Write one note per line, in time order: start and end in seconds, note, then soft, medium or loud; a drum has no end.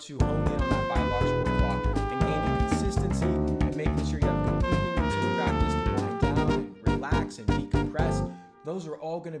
0.19 0.40 G1 medium
0.19 1.03 F3 medium
0.19 1.03 A#3 medium
0.19 1.03 C4 medium
0.19 0.57 D4 medium
0.19 1.03 A4 medium
0.19 kick medium
0.19 hi-hat pedal medium
0.19 ride medium
0.46 0.56 G1 medium
0.46 hi-hat pedal medium
0.46 ride medium
0.59 0.97 C5 medium
0.59 kick medium
0.59 ride medium
0.70 0.81 G1 medium
0.70 snare medium
0.70 hi-hat pedal medium
0.70 ride medium
0.95 1.06 D2 medium
0.95 1.44 B4 loud
0.95 kick medium
0.95 hi-hat pedal medium
0.95 ride medium
1.09 1.19 F1 medium
1.20 1.41 E1 medium
1.20 2.03 E3 medium
1.20 2.04 B3 medium
1.20 2.04 D4 medium
1.20 2.04 G#4 medium
1.20 hi-hat pedal medium
1.20 ride medium
1.45 1.77 B1 medium
1.45 1.95 B4 medium
1.45 hi-hat pedal medium
1.45 ride medium
1.59 kick medium
1.70 hi-hat pedal medium
1.70 ride medium
1.84 2.04 G#1 medium
1.84 kick medium
1.94 3.20 G4 medium
1.94 snare medium
1.94 hi-hat pedal medium
1.94 ride medium
2.09 ride medium
2.19 2.41 A1 medium
2.19 3.03 D#3 medium
2.19 3.04 A3 soft
2.19 3.04 C4 medium
2.19 3.04 G4 medium
2.19 kick loud
2.19 hi-hat pedal medium
2.19 ride medium
2.46 2.57 C2 medium
2.46 hi-hat pedal medium
2.46 ride medium
2.60 kick medium
2.60 snare soft
2.60 ride medium
2.71 2.82 D#2 medium
2.71 snare medium
2.71 hi-hat pedal medium
2.71 ride medium
2.85 kick medium
2.96 3.07 G1 medium
2.96 kick medium
2.96 hi-hat pedal medium
2.96 ride soft
3.10 3.19 C2 medium
3.10 snare soft
3.10 ride soft
3.21 3.53 D2 medium
3.21 4.04 D#3 medium
3.21 4.05 C4 medium
3.21 4.05 D4 medium
3.21 4.05 F#4 medium
3.21 hi-hat pedal medium
3.21 ride medium
3.47 hi-hat pedal medium
3.47 ride medium
3.61 3.70 D2 medium
3.61 kick medium
3.61 ride medium
3.72 muted slap bass stroke soft
3.72 hi-hat pedal medium
3.72 ride medium
3.86 4.15 D2 medium
3.86 kick medium
3.97 snare medium
3.97 hi-hat pedal medium
3.97 ride medium
4.11 ride medium
4.22 4.42 G1 medium
4.22 5.05 F3 medium
4.22 5.05 A#3 medium
4.22 5.05 C4 medium
4.22 4.58 D4 medium
4.22 5.06 A4 medium
4.22 kick loud
4.22 hi-hat pedal medium
4.22 ride medium
4.47 4.58 G1 medium
4.47 hi-hat pedal medium
4.47 ride medium
4.60 5.02 C5 loud
4.60 kick medium
4.60 ride medium
4.71 4.83 G1 medium
4.71 snare medium
4.71 hi-hat pedal medium
4.71 ride medium
4.96 5.08 D2 medium
4.96 5.52 A#4 loud
4.96 kick medium
4.96 hi-hat pedal medium
4.96 ride medium
5.10 5.31 G2 medium
5.10 snare soft
5.21 6.05 F3 medium
5.21 6.05 A#3 medium
5.21 6.05 C4 medium
5.21 6.05 G4 medium
5.21 hi-hat pedal medium
5.21 ride medium
5.46 5.78 D2 medium
5.46 5.99 A4 medium
5.46 hi-hat pedal medium
5.46 ride medium
5.61 kick medium
5.71 hi-hat pedal medium
5.71 ride medium
5.86 6.06 G2 medium
5.86 kick medium
5.97 6.22 G4 medium
5.97 snare loud
5.97 hi-hat pedal medium
5.97 ride medium
6.11 ride medium
6.21 6.33 G1 medium
6.21 6.31 G3 medium
6.21 6.31 A#3 medium
6.21 6.31 D4 medium
6.21 6.29 A#4 medium
6.21 kick medium
6.21 snare medium
6.35 6.45 G1 medium
6.35 6.43 G3 medium
6.35 6.43 A#3 medium
6.35 6.43 D4 medium
6.35 6.43 A#4 medium
6.35 kick medium
6.35 snare medium
6.47 6.58 G1 medium
6.47 6.56 G3 loud
6.47 6.56 A#3 medium
6.47 6.56 D4 medium
6.47 6.55 A#4 medium
6.47 kick medium
6.47 snare medium
6.86 6.95 G1 medium
6.86 6.94 G3 medium
6.86 6.93 A#3 medium
6.86 6.94 D4 medium
6.86 6.94 A#4 medium
6.86 kick medium
6.86 snare medium
7.11 7.20 G1 medium
7.11 7.19 G3 medium
7.11 7.19 A#3 medium
7.11 7.19 D4 medium
7.11 7.19 A#4 medium
7.11 kick medium
7.11 snare medium
7.48 7.58 G1 medium
7.48 7.57 G3 medium
7.48 7.57 A#3 medium
7.48 7.57 D4 medium
7.48 7.56 A#4 medium
7.48 kick medium
7.48 snare medium
7.73 7.84 G1 medium
7.73 7.82 G3 medium
7.73 7.82 A#3 medium
7.73 7.82 D4 medium
7.73 7.81 A#4 medium
7.73 kick medium
7.73 snare medium
7.99 8.22 G1 medium
7.99 8.22 F3 medium
7.99 8.22 A#3 medium
7.99 8.22 C4 medium
7.99 8.23 G4 medium
7.99 8.22 A4 medium
7.99 kick medium
7.99 crash medium